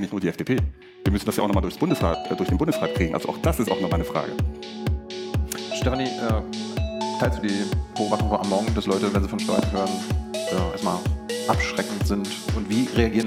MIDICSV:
0, 0, Header, 1, 5, 480
1, 0, Start_track
1, 0, Tempo, 476190
1, 586, Time_signature, 4, 2, 24, 8
1, 13334, End_track
2, 0, Start_track
2, 0, Title_t, "Synth bell"
2, 0, Program_c, 0, 98
2, 1917, Note_on_c, 0, 76, 78
2, 1986, Note_off_c, 0, 76, 0
2, 2023, Note_on_c, 0, 76, 68
2, 2110, Note_off_c, 0, 76, 0
2, 2157, Note_on_c, 0, 78, 79
2, 2226, Note_off_c, 0, 78, 0
2, 2263, Note_on_c, 0, 78, 67
2, 2350, Note_off_c, 0, 78, 0
2, 2742, Note_on_c, 0, 76, 75
2, 2851, Note_off_c, 0, 76, 0
2, 2876, Note_on_c, 0, 71, 78
2, 2946, Note_off_c, 0, 71, 0
2, 2982, Note_on_c, 0, 71, 66
2, 3069, Note_off_c, 0, 71, 0
2, 3703, Note_on_c, 0, 71, 79
2, 4078, Note_off_c, 0, 71, 0
2, 5760, Note_on_c, 0, 76, 81
2, 5827, Note_off_c, 0, 76, 0
2, 5866, Note_on_c, 0, 76, 67
2, 5951, Note_off_c, 0, 76, 0
2, 5999, Note_on_c, 0, 78, 81
2, 6067, Note_off_c, 0, 78, 0
2, 6106, Note_on_c, 0, 78, 68
2, 6192, Note_off_c, 0, 78, 0
2, 6826, Note_on_c, 0, 76, 80
2, 7039, Note_off_c, 0, 76, 0
2, 7066, Note_on_c, 0, 81, 82
2, 7152, Note_off_c, 0, 81, 0
2, 7200, Note_on_c, 0, 81, 68
2, 7268, Note_off_c, 0, 81, 0
2, 8025, Note_on_c, 0, 78, 81
2, 8505, Note_off_c, 0, 78, 0
2, 9598, Note_on_c, 0, 76, 81
2, 9667, Note_off_c, 0, 76, 0
2, 9707, Note_on_c, 0, 76, 70
2, 9792, Note_off_c, 0, 76, 0
2, 9840, Note_on_c, 0, 78, 82
2, 9907, Note_off_c, 0, 78, 0
2, 9946, Note_on_c, 0, 78, 71
2, 10031, Note_off_c, 0, 78, 0
2, 10424, Note_on_c, 0, 76, 80
2, 10532, Note_off_c, 0, 76, 0
2, 10557, Note_on_c, 0, 71, 82
2, 10626, Note_off_c, 0, 71, 0
2, 10663, Note_on_c, 0, 71, 68
2, 10750, Note_off_c, 0, 71, 0
2, 11384, Note_on_c, 0, 71, 84
2, 11759, Note_off_c, 0, 71, 0
2, 13334, End_track
3, 0, Start_track
3, 0, Title_t, "Ambient pad"
3, 0, Program_c, 1, 92
3, 585, Note_on_c, 1, 57, 75
3, 585, Note_on_c, 1, 66, 68
3, 585, Note_on_c, 1, 73, 83
3, 586, Note_on_c, 1, 68, 66
3, 8252, Note_off_c, 1, 73, 0
3, 8266, Note_on_c, 1, 75, 82
3, 13334, Note_off_c, 1, 57, 0
3, 13334, Note_off_c, 1, 66, 0
3, 13334, Note_off_c, 1, 68, 0
3, 13334, Note_off_c, 1, 75, 0
3, 13334, End_track
4, 0, Start_track
4, 0, Title_t, "Analog synth pad"
4, 0, Program_c, 2, 89
4, 586, Note_on_c, 2, 66, 74
4, 902, Note_on_c, 2, 57, 80
4, 1176, Note_on_c, 2, 80, 69
4, 13334, Note_off_c, 2, 57, 0
4, 13334, Note_off_c, 2, 66, 0
4, 13334, Note_off_c, 2, 80, 0
4, 13334, End_track
5, 0, Start_track
5, 0, Title_t, "Drums"
5, 585, Note_on_c, 9, 36, 98
5, 686, Note_off_c, 9, 36, 0
5, 825, Note_on_c, 9, 46, 91
5, 925, Note_off_c, 9, 46, 0
5, 1065, Note_on_c, 9, 36, 108
5, 1166, Note_off_c, 9, 36, 0
5, 1305, Note_on_c, 9, 46, 91
5, 1406, Note_off_c, 9, 46, 0
5, 1545, Note_on_c, 9, 36, 99
5, 1646, Note_off_c, 9, 36, 0
5, 1785, Note_on_c, 9, 46, 95
5, 1886, Note_off_c, 9, 46, 0
5, 2025, Note_on_c, 9, 36, 104
5, 2126, Note_off_c, 9, 36, 0
5, 2265, Note_on_c, 9, 46, 93
5, 2365, Note_off_c, 9, 46, 0
5, 2505, Note_on_c, 9, 36, 108
5, 2606, Note_off_c, 9, 36, 0
5, 2745, Note_on_c, 9, 46, 91
5, 2846, Note_off_c, 9, 46, 0
5, 2985, Note_on_c, 9, 36, 107
5, 3085, Note_off_c, 9, 36, 0
5, 3225, Note_on_c, 9, 46, 94
5, 3326, Note_off_c, 9, 46, 0
5, 3465, Note_on_c, 9, 36, 105
5, 3566, Note_off_c, 9, 36, 0
5, 3704, Note_on_c, 9, 46, 101
5, 3805, Note_off_c, 9, 46, 0
5, 3945, Note_on_c, 9, 36, 107
5, 4046, Note_off_c, 9, 36, 0
5, 4184, Note_on_c, 9, 46, 96
5, 4285, Note_off_c, 9, 46, 0
5, 4425, Note_on_c, 9, 36, 109
5, 4526, Note_off_c, 9, 36, 0
5, 4663, Note_on_c, 9, 46, 98
5, 4764, Note_off_c, 9, 46, 0
5, 4905, Note_on_c, 9, 36, 114
5, 5006, Note_off_c, 9, 36, 0
5, 5143, Note_on_c, 9, 46, 103
5, 5244, Note_off_c, 9, 46, 0
5, 5385, Note_on_c, 9, 36, 111
5, 5486, Note_off_c, 9, 36, 0
5, 5624, Note_on_c, 9, 46, 100
5, 5724, Note_off_c, 9, 46, 0
5, 5865, Note_on_c, 9, 36, 107
5, 5966, Note_off_c, 9, 36, 0
5, 6104, Note_on_c, 9, 46, 100
5, 6205, Note_off_c, 9, 46, 0
5, 6345, Note_on_c, 9, 36, 112
5, 6446, Note_off_c, 9, 36, 0
5, 6584, Note_on_c, 9, 46, 100
5, 6684, Note_off_c, 9, 46, 0
5, 6825, Note_on_c, 9, 36, 114
5, 6926, Note_off_c, 9, 36, 0
5, 7065, Note_on_c, 9, 46, 97
5, 7166, Note_off_c, 9, 46, 0
5, 7305, Note_on_c, 9, 36, 110
5, 7406, Note_off_c, 9, 36, 0
5, 7545, Note_on_c, 9, 46, 100
5, 7646, Note_off_c, 9, 46, 0
5, 7785, Note_on_c, 9, 36, 110
5, 7886, Note_off_c, 9, 36, 0
5, 8025, Note_on_c, 9, 46, 99
5, 8126, Note_off_c, 9, 46, 0
5, 8265, Note_on_c, 9, 36, 104
5, 8265, Note_on_c, 9, 42, 78
5, 8366, Note_off_c, 9, 36, 0
5, 8366, Note_off_c, 9, 42, 0
5, 8503, Note_on_c, 9, 38, 36
5, 8505, Note_on_c, 9, 46, 93
5, 8507, Note_on_c, 9, 42, 63
5, 8604, Note_off_c, 9, 38, 0
5, 8606, Note_off_c, 9, 46, 0
5, 8607, Note_off_c, 9, 42, 0
5, 8742, Note_on_c, 9, 38, 107
5, 8745, Note_on_c, 9, 36, 109
5, 8746, Note_on_c, 9, 42, 79
5, 8843, Note_off_c, 9, 38, 0
5, 8846, Note_off_c, 9, 36, 0
5, 8847, Note_off_c, 9, 42, 0
5, 8985, Note_on_c, 9, 38, 39
5, 8986, Note_on_c, 9, 42, 60
5, 8986, Note_on_c, 9, 46, 96
5, 9085, Note_off_c, 9, 38, 0
5, 9086, Note_off_c, 9, 46, 0
5, 9087, Note_off_c, 9, 42, 0
5, 9116, Note_on_c, 9, 38, 45
5, 9217, Note_off_c, 9, 38, 0
5, 9218, Note_on_c, 9, 42, 75
5, 9225, Note_on_c, 9, 36, 107
5, 9319, Note_off_c, 9, 42, 0
5, 9326, Note_off_c, 9, 36, 0
5, 9460, Note_on_c, 9, 42, 60
5, 9465, Note_on_c, 9, 46, 100
5, 9560, Note_off_c, 9, 42, 0
5, 9566, Note_off_c, 9, 46, 0
5, 9594, Note_on_c, 9, 42, 38
5, 9694, Note_off_c, 9, 42, 0
5, 9696, Note_on_c, 9, 42, 85
5, 9705, Note_on_c, 9, 36, 108
5, 9710, Note_on_c, 9, 38, 107
5, 9797, Note_off_c, 9, 42, 0
5, 9806, Note_off_c, 9, 36, 0
5, 9810, Note_off_c, 9, 38, 0
5, 9836, Note_on_c, 9, 38, 34
5, 9936, Note_off_c, 9, 38, 0
5, 9942, Note_on_c, 9, 42, 64
5, 9944, Note_on_c, 9, 46, 96
5, 10043, Note_off_c, 9, 42, 0
5, 10045, Note_off_c, 9, 46, 0
5, 10081, Note_on_c, 9, 38, 41
5, 10180, Note_on_c, 9, 42, 83
5, 10182, Note_off_c, 9, 38, 0
5, 10185, Note_on_c, 9, 36, 105
5, 10281, Note_off_c, 9, 42, 0
5, 10286, Note_off_c, 9, 36, 0
5, 10424, Note_on_c, 9, 46, 89
5, 10425, Note_on_c, 9, 42, 60
5, 10525, Note_off_c, 9, 42, 0
5, 10525, Note_off_c, 9, 46, 0
5, 10659, Note_on_c, 9, 38, 109
5, 10665, Note_on_c, 9, 36, 105
5, 10667, Note_on_c, 9, 42, 81
5, 10759, Note_off_c, 9, 38, 0
5, 10766, Note_off_c, 9, 36, 0
5, 10768, Note_off_c, 9, 42, 0
5, 10807, Note_on_c, 9, 42, 42
5, 10901, Note_off_c, 9, 42, 0
5, 10901, Note_on_c, 9, 42, 57
5, 10905, Note_on_c, 9, 46, 92
5, 11002, Note_off_c, 9, 42, 0
5, 11006, Note_off_c, 9, 46, 0
5, 11037, Note_on_c, 9, 42, 42
5, 11138, Note_off_c, 9, 42, 0
5, 11144, Note_on_c, 9, 42, 76
5, 11145, Note_on_c, 9, 36, 101
5, 11245, Note_off_c, 9, 36, 0
5, 11245, Note_off_c, 9, 42, 0
5, 11383, Note_on_c, 9, 42, 55
5, 11384, Note_on_c, 9, 46, 92
5, 11484, Note_off_c, 9, 42, 0
5, 11485, Note_off_c, 9, 46, 0
5, 11622, Note_on_c, 9, 42, 77
5, 11625, Note_on_c, 9, 36, 101
5, 11627, Note_on_c, 9, 38, 108
5, 11723, Note_off_c, 9, 42, 0
5, 11726, Note_off_c, 9, 36, 0
5, 11727, Note_off_c, 9, 38, 0
5, 11759, Note_on_c, 9, 42, 37
5, 11860, Note_off_c, 9, 42, 0
5, 11864, Note_on_c, 9, 46, 94
5, 11865, Note_on_c, 9, 42, 57
5, 11965, Note_off_c, 9, 46, 0
5, 11966, Note_off_c, 9, 42, 0
5, 11989, Note_on_c, 9, 38, 52
5, 12090, Note_off_c, 9, 38, 0
5, 12103, Note_on_c, 9, 42, 77
5, 12105, Note_on_c, 9, 36, 98
5, 12203, Note_off_c, 9, 42, 0
5, 12206, Note_off_c, 9, 36, 0
5, 12344, Note_on_c, 9, 42, 57
5, 12344, Note_on_c, 9, 46, 91
5, 12345, Note_on_c, 9, 38, 38
5, 12445, Note_off_c, 9, 38, 0
5, 12445, Note_off_c, 9, 42, 0
5, 12445, Note_off_c, 9, 46, 0
5, 12582, Note_on_c, 9, 42, 87
5, 12585, Note_on_c, 9, 36, 108
5, 12588, Note_on_c, 9, 38, 113
5, 12683, Note_off_c, 9, 42, 0
5, 12686, Note_off_c, 9, 36, 0
5, 12689, Note_off_c, 9, 38, 0
5, 12815, Note_on_c, 9, 42, 55
5, 12823, Note_on_c, 9, 38, 33
5, 12823, Note_on_c, 9, 46, 93
5, 12916, Note_off_c, 9, 42, 0
5, 12923, Note_off_c, 9, 38, 0
5, 12924, Note_off_c, 9, 46, 0
5, 12964, Note_on_c, 9, 38, 46
5, 13065, Note_off_c, 9, 38, 0
5, 13065, Note_on_c, 9, 36, 98
5, 13068, Note_on_c, 9, 42, 74
5, 13166, Note_off_c, 9, 36, 0
5, 13169, Note_off_c, 9, 42, 0
5, 13302, Note_on_c, 9, 42, 57
5, 13334, Note_off_c, 9, 42, 0
5, 13334, End_track
0, 0, End_of_file